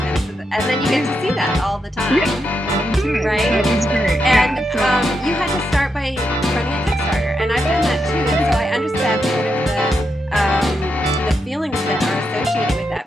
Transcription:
Already playing: D2 A5
0.02 D3 A3 C4 F#4
0.15 G2, muted overdriven electric guitar stroke, kick, snare, closed hi-hat
0.58 G2 D3 A3 C4 F#4 A4 C5, closed hi-hat
0.71 E4 F#4 A4 B4
0.83 A2 D3 A3 C4 F#4, snare, closed hi-hat
1.06 D3 A3 C4 F#4
1.28 A2 A4 C5, muted overdriven electric guitar stroke, high tom
1.41 D3 A3 C4 E4 F#4 A4 C5
1.47 floor tom
1.55 G1, kick, snare, closed hi-hat
1.97 G1 G3 D4 F4 A4 B4, closed hi-hat
2.11 G3 D4 F4 A4 B4
2.25 G1, snare, closed hi-hat
2.45 G3 D4 F4 B4
2.67 G1 D4 F4 A4 B4, closed hi-hat
2.80 G3 D4 F4 B4
2.93 C2, muted overdriven electric guitar stroke, kick, snare, closed hi-hat
2.97 A4
3.37 C2 G3 D4 F4 A4 B4, closed hi-hat
3.44 D5
3.51 D4 F4 A4 B4
3.64 D2 G3 D4 F4 B4, snare, closed hi-hat
3.87 G3 D4 F4 B4 D5
4.08 D2 A4 B4, muted overdriven electric guitar stroke, kick, closed hi-hat
4.20 G3 D4 F4 A4 B4
4.33 G1, kick, snare, closed hi-hat
4.37 A5
4.58 D5
4.77 G1 G3 D4 F4 A4 B4, closed hi-hat
4.82 G5
4.90 G3 D4 F4 A4 B4 D5
5.02 G1, snare, closed hi-hat
5.24 G3 D4 F4 B4
5.47 G1 D4 F4 A4 B4, closed hi-hat
5.59 G3 D4 F4 B4
5.72 C2, muted overdriven electric guitar stroke, kick, closed hi-hat
6.16 C2 G3 D4 F4 A4 B4, closed hi-hat
6.30 D4 F4 A4 B4
6.42 D2 G3 D4 F4 B4, snare, closed hi-hat
6.63 G3 D4 F4 B4
6.85 D2 A4 B4, muted overdriven electric guitar stroke, kick, closed hi-hat
6.92 G5
6.99 G3 D4 F4 A4 B4
7.12 D2 D5, kick, snare, closed hi-hat
7.40 A4
7.55 D2 D3 A3 C4 F#4 A4 C5, closed hi-hat
7.65 A3 C4 F#4 F5
7.69 D3 E4 F#4 A4 C5
7.81 D2, snare, closed hi-hat
7.88 D5
8.04 D3 A3 C4 F#4
8.09 A4
8.26 D2 E4 F#4 A4 C5, closed hi-hat
8.32 F5
8.38 D3 A3 C4 F#4
8.51 G2 D5, muted overdriven electric guitar stroke, kick, snare, closed hi-hat
8.76 A4
8.94 G2 D3 A3 C4 F#4 A4 D5, snare, closed hi-hat
9.00 C5
9.08 E4 F#4 A4 C5
9.21 A2 D3 A3 C4 F#4, snare, closed hi-hat
9.42 D3 A3 C4 F#4
9.65 A2 A4 C5, muted overdriven electric guitar stroke, kick, closed hi-hat
9.77 D3 A3 C4 E4 F#4 A4 C5
9.92 D2, kick, closed hi-hat
10.34 D2 D3 A3 C4 F#4 A4 C5, closed hi-hat
10.47 D3 A3 C4 E4 F#4 A4 C5
10.61 D2, snare, closed hi-hat
10.82 D3 A3 C4 F#4
11.04 D2 E4 F#4 A4 D5, closed hi-hat
11.17 D3 A3 C4 F#4
11.31 G2, muted overdriven electric guitar stroke, kick, closed hi-hat
11.73 G2 D3 A3 C4 F#4 A4 C5, closed hi-hat
11.77 snare
11.86 E4 F#4 A4 C5
12.00 A2 D3 A3 C4 F#4, snare, closed hi-hat
12.20 D3 A3 C4 F#4
12.43 A2 A4 C5 F5, muted overdriven electric guitar stroke, closed hi-hat
12.55 D3 A3 C4 E4 F#4 A4 C5
12.69 A1 C5, kick, snare, closed hi-hat

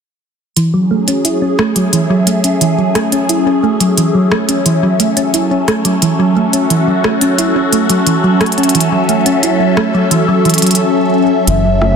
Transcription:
0.57 E3 F#3, closed hi-hat
0.74 F#3 C#4 G#4
0.91 A3
1.08 C#4, closed hi-hat
1.25 E4, closed hi-hat
1.42 C#4
1.59 A3, cross-stick
1.65 E5
1.70 A4
1.76 F#3, closed hi-hat
1.93 E3, closed hi-hat
2.10 F#3
2.27 A3, closed hi-hat
2.44 C#4, closed hi-hat
2.61 E3, closed hi-hat
2.78 F#3
2.95 A3, cross-stick, closed hi-hat
3.12 C#4, closed hi-hat
3.29 E4, closed hi-hat
3.46 C#4
3.63 A3
3.80 F#3, closed hi-hat
3.97 E3, closed hi-hat
4.14 F#3
4.32 A3, cross-stick
4.49 C#4, closed hi-hat
4.66 E3, closed hi-hat
4.83 F#3
5.00 A3, closed hi-hat
5.17 C#4, closed hi-hat
5.34 E4, closed hi-hat
5.51 C#4
5.68 A3, cross-stick, closed hi-hat
5.85 F#3, closed hi-hat
6.02 E3, closed hi-hat
6.19 F#3 F#4
6.36 A3
6.53 C#4, closed hi-hat
6.70 E3, closed hi-hat
6.87 F#3
7.04 A3, cross-stick
7.21 C#4, closed hi-hat
7.38 E4, closed hi-hat
7.55 C#4
7.73 A3, closed hi-hat
7.90 F#3, closed hi-hat
8.07 E3, closed hi-hat
8.24 F#3
8.41 A3, cross-stick, closed hi-hat
8.46 closed hi-hat
8.52 closed hi-hat
8.58 C#4, closed hi-hat
8.63 closed hi-hat
8.69 closed hi-hat
8.75 E3, closed hi-hat
8.80 closed hi-hat
8.92 F#3
9.09 A3, closed hi-hat
9.26 C#4, closed hi-hat
9.43 E4, closed hi-hat
9.60 C#4
9.77 A3, cross-stick
9.94 F#3
10.11 E3, closed hi-hat
10.28 F#3
10.45 E3, closed hi-hat
10.50 closed hi-hat
10.54 closed hi-hat
10.58 closed hi-hat
10.62 F#3, closed hi-hat
10.67 closed hi-hat
10.71 closed hi-hat
10.75 closed hi-hat
11.47 F#1 E3 E5, closed hi-hat
11.65 F#3
11.82 A3, cross-stick

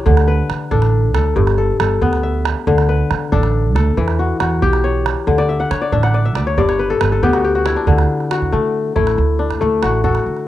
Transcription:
Already playing: E3 F#4 G4 C#5
0.06 D2 D3, calabash thump
0.17 calabash click
0.28 B4
0.50 D3, calabash click
0.71 A1 D4 A4, calabash thump, calabash click
0.82 calabash click
1.14 D2 A4, calabash click
1.36 G1 G2, calabash thump, calabash click
1.47 calabash click
1.58 A4
1.80 G1 A4, calabash click
1.91 calabash click
2.02 D2 B3, calabash thump, calabash click
2.13 calabash click
2.23 E5
2.45 calabash click
2.67 D2 D3, calabash thump
2.78 calabash click
2.89 B4
3.11 D3, calabash click
3.32 A1 D4 A4, calabash thump, calabash click
3.43 calabash click
3.75 D2 A4, calabash click
3.97 E2 E3, calabash thump, calabash click
4.08 calabash click
4.19 F#4
4.40 E2 F#4, calabash click
4.51 calabash click
4.62 B1 G4, calabash thump, calabash click
4.73 calabash click
4.84 C#5
5.06 calabash click
5.27 D2 D3, calabash thump
5.38 D5, calabash click
5.49 E5
5.60 F#5, calabash click
5.71 D3 C#5, calabash click
5.82 D5
5.92 A1 D4 E5, calabash thump, calabash click
6.03 F#5, calabash click
6.14 D5, calabash click
6.25 E5
6.35 D2 D5, calabash click
6.47 C#5
6.57 G1 G2 D5, calabash thump, calabash click
6.69 C#5, calabash click
6.79 B4
6.90 A4
7.01 G1 B4, calabash click
7.12 A4
7.23 D2 B3 G4, calabash thump, calabash click
7.33 F#4, calabash click
7.45 G4
7.55 F#4, calabash click
7.66 E4, calabash click
7.76 D4
7.87 D2 D3, calabash thump
7.99 calabash click
8.20 calabash click
8.31 F#4, calabash click
8.42 calabash thump
8.52 D3 A3
8.96 A1 A3 E4, calabash thump
9.07 calabash click
9.18 D2, calabash click
9.39 D4
9.50 calabash thump, calabash click
9.61 D2 A3
9.83 A1 F#4, calabash click
10.04 F#4 A4, calabash thump
10.15 calabash click
10.26 D3
10.37 calabash click

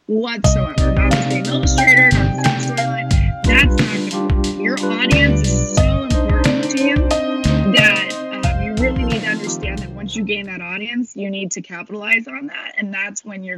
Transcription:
0.44 C2 D#5, kick, closed hi-hat
0.76 C3 C4 D#4, kick, closed hi-hat
0.81 D5
0.95 C3 C4 D#4, kick
1.00 D5
1.11 F5, snare, closed hi-hat
1.30 closed hi-hat
1.43 C3 C4 D#4, closed hi-hat
1.48 D5
1.63 kick
1.78 G5, closed hi-hat
2.08 C3 C4, closed hi-hat
2.12 G1 D#4, snare
2.17 D5
2.38 G#5
2.44 G5, snare, closed hi-hat
2.63 closed hi-hat
2.77 F5, closed hi-hat
3.11 G1, kick, closed hi-hat
3.43 G3 D4 F4, kick, closed hi-hat
3.47 B4
3.62 G3 D4 F4, kick
3.66 B4
3.78 snare, open hi-hat
4.09 G3 D4 F4, closed hi-hat
4.14 G4
4.30 kick
4.44 closed hi-hat
4.74 G3 D4, closed hi-hat
4.80 F4 B4
5.11 D2 D5, snare, closed hi-hat
5.44 B1, closed hi-hat
5.77 G1 C4 C5 D#5, kick, closed hi-hat
6.09 D4 D#4, kick, closed hi-hat
6.14 C5
6.28 D4 D#4, kick
6.33 C5
6.44 D5, snare, closed hi-hat
6.63 closed hi-hat
6.76 D4 D#4, closed hi-hat
6.81 C5
6.96 kick
7.11 D#5, closed hi-hat
7.41 C4, closed hi-hat
7.45 D2 D#4, snare
7.50 C5
7.77 D#5, snare, closed hi-hat
7.96 closed hi-hat
8.10 closed hi-hat
8.43 F1 D#3 A3 F4 F5, kick, closed hi-hat
8.76 F3 C4 D#4, kick, closed hi-hat
8.80 A4
8.96 C4 D#4 A4, kick
9.10 snare, open hi-hat
9.42 F3 C4 D#4, closed hi-hat
9.47 G4
9.63 kick
9.78 C2, closed hi-hat
10.07 F3 C4, closed hi-hat
10.13 D#4 A4
10.44 F1, snare, closed hi-hat
10.78 closed hi-hat

